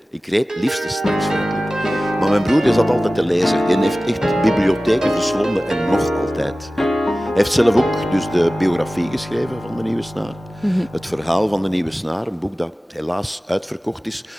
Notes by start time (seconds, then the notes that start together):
0.49 G#4
0.66 D#4 G4 A#4
1.04 G#1 G#2 G#3 C4 D#4 G4 G#4
1.29 D#4 G4 A#4
1.71 C5
1.84 G#3 B3 D#4 G4 C5
1.90 C4
2.27 D#5
2.48 F4 C#5
2.63 A1 A2 G#3 C#4 D#4 F4
2.68 A3
3.42 A3 C#4 D#4 F4
3.69 A4
3.82 C#4 D#4 A#4
4.21 A#1 A#2 C#3 C4 C#4 D#4 G#4 C5
4.47 C#4 D#4 A#4
4.87 C5
5.01 C4 C#4 D#4 G#4 C5 D#5
5.44 C5
5.70 C#4 F4 A#4
5.87 D#2 D#3 C#4 D#4 F4 G4
5.94 G#4
6.78 C#4 D#4 F4 G#4
7.07 G#3 F4 A#5
7.26 C4 G#4 G#5
7.57 C#4 A#4 F5
7.74 G#1 C4 D#4 G#4
7.80 G#4 G5